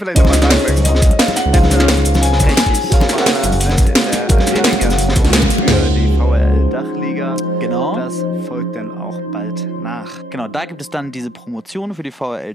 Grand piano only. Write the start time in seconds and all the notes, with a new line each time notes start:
0.15 D#5
0.50 C#5
0.84 D#5
1.19 F5
1.36 F#5
1.53 F5
2.22 G#5
2.56 G#5